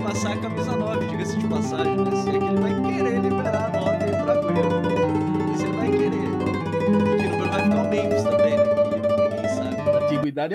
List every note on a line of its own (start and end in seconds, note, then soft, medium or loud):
0.00 1.60 A2 soft
0.00 0.06 C5 medium
0.08 0.14 C5 medium
0.15 0.22 C5 medium
0.22 0.78 A3 soft
0.28 0.34 C5 soft
0.35 0.41 C5 medium
0.42 0.51 C5 medium
0.50 1.07 E3 soft
0.57 0.63 B4 medium
0.64 0.70 B4 medium
0.71 0.79 B4 medium
0.80 1.35 A3 soft
0.87 0.92 B4 medium
0.94 1.00 B4 medium
1.01 1.08 B4 medium
1.08 1.64 E3 soft
1.14 1.20 A4 medium
1.21 1.28 A4 medium
1.29 1.36 A4 medium
1.36 1.64 A3 soft
1.44 1.49 A4 soft
1.50 1.54 A4 medium
1.55 1.63 A4 medium
1.64 3.34 C3 soft
1.70 1.77 G4 soft
1.78 1.84 G4 medium
1.85 1.92 G4 medium
1.92 2.46 G3 soft
1.98 2.04 G4 medium
2.06 2.10 G4 medium
2.11 2.19 G4 medium
2.18 2.76 C4 soft
2.26 2.32 G4 medium
2.33 2.39 G4 medium
2.41 2.48 G4 medium
2.47 3.08 G3 soft
2.57 2.60 A4 medium
2.61 2.68 A4 medium
2.69 2.77 A4 medium
2.78 3.38 C4 soft
2.84 2.91 G4 soft
2.92 2.99 G4 soft
3.00 3.08 G4 medium
3.09 3.39 G3 soft
3.16 3.22 G4 soft
3.23 3.29 G4 medium
3.30 3.38 G4 medium
3.38 4.97 D3 soft
3.45 3.52 E5 medium
3.53 3.58 E5 medium
3.60 3.67 E5 medium
3.67 4.47 F3 soft
3.74 3.80 E5 medium
3.81 3.85 E5 medium
3.86 3.93 E5 medium
3.93 4.74 F4 soft
4.00 4.06 E5 medium
4.07 4.11 E5 medium
4.13 4.20 E5 medium
4.19 5.00 D4 soft
4.28 4.33 D5 medium
4.34 4.41 D5 medium
4.42 4.48 D5 medium
4.48 5.01 F3 soft
4.56 4.62 B4 medium
4.63 4.69 B4 medium
4.70 4.76 B4 medium
4.77 5.03 F4 soft
4.84 4.88 B4 medium
4.89 4.95 B4 medium
4.96 5.02 B4 medium
5.02 6.54 D#3 medium
5.09 5.13 A4 medium
5.15 5.19 A4 medium
5.21 5.27 A4 medium
5.27 6.04 F#3 soft
5.34 5.38 A4 medium
5.40 5.46 A4 medium
5.47 5.54 A4 medium
5.54 6.32 F#4 medium
5.59 5.65 C5 medium
5.66 5.71 C5 medium
5.73 5.79 C5 medium
5.81 6.58 C4 soft
5.87 5.91 G#4 medium
5.92 5.98 G#4 medium
5.99 6.05 G#4 medium
6.06 6.58 F#3 medium
6.12 6.19 A4 medium
6.20 6.24 A4 medium
6.26 6.32 A4 medium
6.33 6.58 F#4 soft
6.40 6.45 C5 medium
6.46 6.52 C5 medium
6.54 6.59 C5 medium
6.60 8.15 E3 medium
6.66 6.71 B4 medium
6.72 6.78 B4 medium
6.80 6.86 B4 medium
6.86 7.38 G#3 soft
6.93 6.98 B4 medium
6.99 7.04 B4 medium
7.05 7.12 B4 medium
7.12 7.90 G#4 soft
7.19 7.25 G#5 medium
7.27 7.31 G#5 medium
7.33 7.39 G#5 medium
7.38 8.18 D4 soft
7.45 7.51 G#5 medium
7.52 7.57 G#5 medium
7.58 7.65 G#5 medium
7.64 8.18 G#3 soft
7.71 7.75 E5 medium
7.76 7.83 E5 medium
7.84 7.91 E5 medium
7.92 8.18 G#4 medium
7.97 8.03 E5 medium
8.04 8.10 E5 medium
8.11 8.18 E5 medium
8.17 9.76 A2 soft
8.25 8.30 D5 medium
8.31 8.37 D5 medium
8.39 8.45 D5 medium
8.43 9.25 A3 soft
8.51 8.56 D5 medium
8.57 8.63 D5 medium
8.65 8.71 D5 medium
8.71 9.24 A4 medium
8.77 8.83 D5 medium
8.85 8.90 D5 medium
8.91 8.97 D5 medium
8.97 9.03 C5 soft
9.03 9.08 D5 medium
9.09 9.16 D5 medium
9.18 9.25 D5 medium
9.25 9.80 A4 soft
9.31 9.36 E5 medium
9.37 9.43 E5 medium
9.44 9.52 E5 medium
9.51 9.78 C4 soft
9.57 9.64 E5 medium
9.65 9.70 E5 medium
9.72 9.80 E5 medium
9.78 10.24 D3 medium
9.86 9.92 D5 medium
9.93 9.99 D5 medium
10.00 10.09 D5 medium
10.08 10.24 B3 soft
10.15 10.21 D5 medium